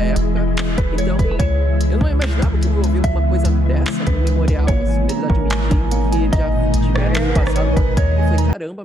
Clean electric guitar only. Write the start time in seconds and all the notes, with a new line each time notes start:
Already playing: D#5
0.78 B4
0.98 C#5
1.19 B4
1.39 C#5
3.04 E5
4.07 B4
4.67 C#5
6.33 D#5
7.36 B4
7.56 C#5
7.76 B4
7.97 C#5